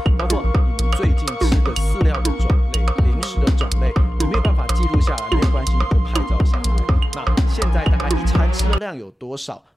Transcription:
0.00 8.78 A#4 medium
0.00 8.78 F5 medium
0.00 3.24 C#6 medium
0.06 0.36 A#1 loud
0.06 kick loud
0.06 claves medium
0.20 percussion blips soft
0.30 closed hi-hat medium
0.30 mid tom medium
0.44 0.51 A#1 medium
0.55 kick loud
0.55 percussion blips soft
0.79 0.96 A#1 medium
0.79 closed hi-hat loud
0.93 closed hi-hat soft
0.93 claves medium
0.93 percussion blips soft
1.03 1.12 F2 loud
1.03 kick loud
1.28 closed hi-hat medium
1.28 percussion blips soft
1.41 1.70 A#1 medium
1.41 mid tom medium
1.52 kick loud
1.52 snare loud
1.66 percussion blips soft
1.76 1.93 G#1 medium
1.76 closed hi-hat medium
1.76 claves medium
2.01 2.31 A#1 medium
2.01 kick loud
2.15 percussion blips soft
2.25 closed hi-hat medium
2.25 mid tom medium
2.39 2.46 A#1 medium
2.50 kick loud
2.50 percussion blips soft
2.74 2.91 A#1 medium
2.74 closed hi-hat medium
2.74 claves medium
2.88 closed hi-hat soft
2.88 percussion blips soft
2.98 3.07 F2 loud
2.98 kick loud
3.22 7.15 C6 medium
3.22 closed hi-hat medium
3.22 percussion blips soft
3.37 3.43 A#1 medium
3.47 kick loud
3.47 snare loud
3.61 claves medium
3.61 percussion blips soft
3.72 3.88 A#1 loud
3.72 closed hi-hat loud
3.96 4.26 A#1 medium
3.96 kick loud
3.96 percussion blips soft
4.20 closed hi-hat medium
4.20 mid tom medium
4.34 4.41 A#1 medium
4.34 percussion blips soft
4.45 kick loud
4.45 claves medium
4.69 4.86 A#1 medium
4.69 closed hi-hat medium
4.69 percussion blips soft
4.83 closed hi-hat soft
4.94 5.02 F2 loud
4.94 kick loud
5.07 percussion blips soft
5.18 closed hi-hat medium
5.32 5.39 A#1 loud
5.32 mid tom medium
5.32 claves medium
5.42 kick loud
5.42 snare loud
5.42 percussion blips soft
5.67 5.84 A#1 loud
5.67 closed hi-hat medium
5.80 percussion blips soft
5.91 6.21 A#1 loud
5.91 kick loud
5.91 riser medium
6.16 closed hi-hat medium
6.16 mid tom medium
6.16 claves medium
6.16 percussion blips soft
6.29 6.36 A#1 medium
6.40 kick loud
6.54 percussion blips soft
6.64 6.81 A#1 medium
6.64 closed hi-hat medium
6.78 closed hi-hat soft
6.89 6.98 F2 loud
6.89 kick loud
6.89 percussion blips soft
7.02 claves medium
7.12 8.78 G#5 medium
7.12 closed hi-hat medium
7.27 7.34 A#1 medium
7.27 percussion blips soft
7.37 kick loud
7.37 snare loud
7.62 7.79 A#1 loud
7.62 closed hi-hat medium
7.62 percussion blips soft
7.86 8.17 A#1 loud
7.86 kick loud
7.86 claves medium
8.00 closed hi-hat soft
8.00 percussion blips soft
8.11 closed hi-hat medium
8.11 mid tom medium
8.24 8.31 A#1 medium
8.35 kick loud
8.35 percussion blips soft
8.59 8.76 A#1 medium
8.59 closed hi-hat medium
8.73 closed hi-hat soft
8.73 claves medium
8.73 percussion blips soft

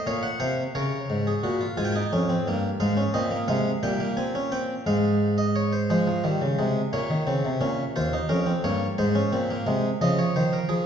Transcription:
0.07 0.28 A#2 medium
0.07 0.28 C#5 medium
0.07 0.23 F5 medium
0.23 0.40 F#5 medium
0.40 0.61 C3 medium
0.40 0.61 C5 medium
0.40 0.61 F5 medium
0.75 0.96 C#3 medium
0.75 1.25 A#4 medium
0.75 1.75 C#5 medium
1.10 1.31 G#2 medium
1.27 1.43 G#4 medium
1.44 1.65 A#2 medium
1.44 1.60 F#4 medium
1.61 1.76 F4 medium
1.77 1.99 G#2 medium
1.77 1.94 F4 loud
1.77 1.84 G#5 medium
1.85 1.92 G5 medium
1.92 2.12 D#4 medium
1.92 2.78 G#5 medium
2.13 2.33 F2 medium
2.13 2.29 C#4 medium
2.29 2.46 C4 medium
2.47 2.68 G2 medium
2.47 2.68 A#3 medium
2.80 3.01 G#2 medium
2.80 2.97 G#3 loud
2.80 3.01 F5 medium
2.97 3.14 C#4 medium
3.14 3.36 A#2 medium
3.14 3.31 C4 medium
3.14 3.35 D#5 medium
3.31 3.48 A#3 medium
3.48 3.69 C3 medium
3.48 3.70 G#3 loud
3.48 3.70 F5 medium
3.83 4.83 A#2 medium
3.83 4.00 G3 loud
3.83 4.04 G5 medium
4.00 4.17 A#3 medium
4.17 4.34 C4 medium
4.17 4.38 G#5 medium
4.35 4.52 C#4 loud
4.52 4.73 C4 medium
4.52 4.73 G5 medium
4.86 5.87 G#2 medium
4.86 5.87 G#3 medium
4.86 5.36 F5 medium
5.38 5.55 D#5 medium
5.56 5.72 C#5 medium
5.73 5.89 C5 medium
5.90 6.06 F3 medium
5.90 6.07 G#3 medium
5.90 6.90 C5 medium
6.07 6.24 F3 medium
6.24 6.41 D#3 medium
6.24 6.45 G3 medium
6.42 6.58 C#3 medium
6.59 6.80 C3 medium
6.59 6.80 G#3 medium
6.93 7.10 A#2 medium
6.93 7.14 A#3 medium
6.93 7.93 C#5 medium
7.10 7.27 D#3 medium
7.27 7.44 C#3 medium
7.27 7.48 C4 medium
7.45 7.61 C3 medium
7.61 7.82 A#2 medium
7.61 7.82 C#4 medium
7.96 8.17 D#2 medium
7.96 8.13 F4 medium
7.96 8.17 C5 medium
8.13 8.30 D#4 medium
8.29 8.51 F2 medium
8.29 8.46 C#4 medium
8.29 8.51 A#4 medium
8.46 8.63 C4 medium
8.64 8.85 G2 medium
8.64 8.85 A#3 medium
8.64 8.85 C#5 medium
8.98 9.20 G#2 medium
8.98 9.15 G#3 medium
8.98 9.98 C5 medium
9.15 9.32 C#4 medium
9.32 9.54 A#2 medium
9.32 9.49 C4 medium
9.50 9.67 A#3 medium
9.67 9.88 C3 medium
9.67 9.88 G#3 medium
10.01 10.22 C#3 medium
10.01 10.68 F3 medium
10.01 10.18 D#5 medium
10.19 10.35 C#5 medium
10.36 10.57 D#3 medium
10.36 10.52 C5 medium
10.53 10.69 A#4 medium
10.69 10.86 F3 medium
10.69 10.86 G#4 medium

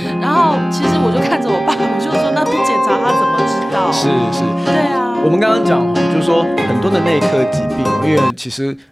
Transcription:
0.00 0.35 C4 medium
0.00 0.80 G#4 medium
0.05 0.36 F3 soft
0.05 0.36 G#3 soft
0.35 0.49 F3 medium
0.35 0.50 G#3 medium
0.35 0.51 C4 medium
0.35 0.51 G4 medium
0.50 0.82 F3 medium
0.50 0.82 G#3 medium
0.50 0.83 C4 medium
0.83 1.15 F2 medium
0.83 1.15 C3 medium
0.83 1.14 F3 medium
0.83 1.15 G#3 medium
0.83 1.16 C4 medium
0.83 1.16 G4 loud
1.15 1.31 D#3 medium
1.15 1.31 A#3 medium
1.15 1.32 C#4 medium
1.15 1.30 G4 medium
1.31 1.46 A#3 medium
1.31 1.47 C#4 medium
1.31 1.47 G4 medium
1.47 1.76 D#3 medium
1.47 1.77 A#3 medium
1.47 1.78 C#4 medium
1.47 1.79 G4 loud
1.77 2.10 D#3 medium
1.77 2.11 A#3 medium
1.77 2.11 C#4 medium
1.77 2.11 G4 medium
2.11 2.27 D#3 medium
2.11 2.27 A#3 medium
2.11 2.26 C#4 medium
2.11 2.25 G4 medium
2.11 2.46 D#5 loud
2.26 2.59 A#3 soft
2.26 2.58 C#4 medium
2.26 2.57 G4 medium
2.46 2.95 C5 loud
2.58 2.91 A#3 soft
2.58 2.90 C#4 medium
2.58 2.88 G4 medium
2.90 3.04 A#3 soft
2.90 3.05 C#4 medium
2.90 3.06 G4 medium
2.95 3.08 A#4 loud
3.05 3.36 D#3 medium
3.05 3.37 A#3 medium
3.05 3.37 C#4 medium
3.05 3.38 G4 medium
3.09 3.71 C5 loud
3.37 3.69 D#3 medium
3.37 3.69 A#3 medium
3.37 3.70 C#4 medium
3.37 3.70 G4 medium
3.70 3.86 D#3 medium
3.70 3.87 A#3 medium
3.70 3.86 C#4 medium
3.70 3.84 G4 medium
3.70 4.95 C#5 medium
3.85 4.02 A#3 soft
3.85 4.02 C#4 medium
3.85 4.02 G4 medium
4.02 4.34 C#3 medium
4.02 4.32 F3 medium
4.02 4.33 G#3 medium
4.02 4.34 C#4 medium
4.02 4.35 F4 medium
4.33 4.64 F3 medium
4.33 4.65 G#3 medium
4.33 4.66 C#4 medium
4.33 4.66 F4 medium
4.65 4.82 C#3 loud
4.65 4.82 F3 loud
4.65 4.82 G#3 loud
4.65 4.82 C#4 loud
4.65 4.81 F4 loud
4.82 5.15 G#3 medium
4.82 5.15 C#4 medium
4.82 5.14 F4 medium
5.15 5.48 G#3 medium
5.15 5.47 C#4 medium
5.15 5.46 F4 medium
5.47 5.62 G#3 medium
5.47 5.63 C#4 medium
5.47 5.62 F4 medium
5.63 5.94 F3 medium
5.63 5.94 G#3 medium
5.63 5.95 C#4 medium
5.63 5.95 F4 medium
5.94 6.26 C#3 medium
5.94 6.25 F3 medium
5.94 6.25 G#3 medium
5.94 6.26 C#4 loud
5.94 6.27 F4 medium
6.26 6.42 F3 medium
6.26 6.42 G#3 medium
6.26 6.42 C#4 medium
6.26 6.41 F4 medium
6.42 6.57 G#3 medium
6.42 6.58 C#4 medium
6.42 6.58 F4 medium
6.56 7.50 G#1 loud
6.56 7.74 G#3 medium
6.56 6.88 G#3 medium
6.56 6.89 C4 medium
6.56 7.74 D#4 medium
6.56 6.90 D#4 medium
6.56 7.74 G4 medium
6.56 6.73 G#4 loud
6.56 7.75 C5 medium
6.56 kick loud
6.56 shaker medium
6.60 6.91 G4 medium
6.74 shaker soft
6.90 7.21 G#3 medium
6.90 7.22 C4 medium
6.90 7.22 D#4 medium
6.90 7.23 G4 medium
6.90 shaker medium
7.06 7.51 C5 medium
7.06 shaker medium
7.21 7.38 G#3 medium
7.21 7.38 C4 medium
7.21 7.38 D#4 medium
7.21 7.38 G4 medium
7.21 7.81 D#5 loud
7.21 snare loud
7.21 shaker medium
7.37 7.71 C4 soft
7.37 7.71 D#4 medium
7.37 7.69 G4 medium
7.37 shaker soft
7.53 7.83 D#2 loud
7.53 kick medium
7.69 8.02 D#4 medium
7.69 8.01 G4 medium
7.69 snare soft
7.69 shaker soft
7.74 8.03 C4 medium
7.84 8.30 G#1 loud
7.84 8.30 G#3 medium
7.84 8.30 D#4 medium
7.84 8.30 G4 medium
7.84 7.94 C5 loud
7.84 8.30 C5 medium
7.84 kick medium
7.84 shaker medium
8.02 8.17 C4 soft
8.02 8.18 D#4 medium
8.02 8.18 G4 medium
8.02 shaker medium
8.17 8.30 G#3 medium
8.17 8.30 C4 medium
8.17 8.30 D#4 medium
8.17 8.30 G4 medium
8.17 8.30 C5 loud
8.17 kick loud

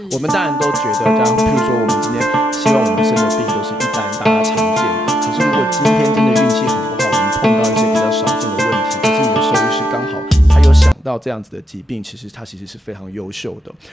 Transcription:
0.11 cabasa soft
0.28 0.73 D4 medium
0.28 cabasa soft
0.61 1.79 C5 medium
0.61 cabasa medium
0.74 1.88 D4 medium
0.74 cabasa soft
0.94 cabasa soft
1.06 1.37 A3 medium
1.25 cabasa medium
1.38 2.65 A3 medium
1.38 cabasa soft
1.56 3.08 F4 medium
1.56 cabasa soft
1.88 2.33 D4 medium
1.88 cabasa medium
2.03 cabasa soft
2.20 3.39 C5 medium
2.20 cabasa soft
2.34 3.48 D4 medium
2.53 cabasa medium
2.66 2.97 A3 medium
2.66 cabasa soft
2.85 cabasa soft
2.98 4.25 A3 medium
3.16 4.67 F4 medium
3.16 cabasa medium
3.30 cabasa soft
3.48 3.93 D4 medium
3.48 cabasa soft
3.80 4.99 C5 medium
3.80 cabasa medium
3.93 5.07 D4 medium
3.93 cabasa soft
4.13 cabasa soft
4.25 4.57 A3 loud
4.45 cabasa medium
4.57 5.84 A3 medium
4.57 cabasa medium
4.76 6.28 F4 medium
4.76 cabasa soft
5.08 5.53 D4 medium
5.08 cabasa medium
5.22 cabasa medium
5.40 6.59 C5 medium
5.40 cabasa soft
5.53 6.67 D4 medium
5.72 cabasa medium
5.85 6.16 A3 medium
5.85 cabasa soft
6.05 cabasa soft
6.17 7.44 A3 medium
6.35 7.92 E4 medium
6.35 cabasa medium
6.50 cabasa soft
6.67 7.12 D4 medium
6.67 cabasa soft
6.99 8.18 C5 medium
6.99 cabasa medium
7.12 8.26 D4 medium
7.12 cabasa soft
7.32 cabasa soft
7.44 7.76 A3 medium
7.64 cabasa medium
7.76 9.03 A3 medium
7.76 cabasa soft
7.95 9.51 E4 medium
7.95 cabasa soft
8.27 8.72 D4 medium
8.27 cabasa medium
8.41 cabasa soft
8.58 9.77 C5 medium
8.58 cabasa soft
8.72 9.35 D4 medium
8.91 cabasa medium
9.03 10.92 A3 medium
9.03 cabasa medium
9.23 cabasa soft
9.36 10.50 D4 medium
9.54 10.92 G4 medium
9.54 cabasa medium
10.31 10.92 D2 loud
10.31 kick loud
10.31 closed hi-hat medium
10.31 cabasa medium
10.50 10.92 D4 medium
10.50 cabasa soft
10.63 closed hi-hat soft
10.82 10.92 C5 medium
10.82 closed hi-hat soft
10.82 cabasa medium

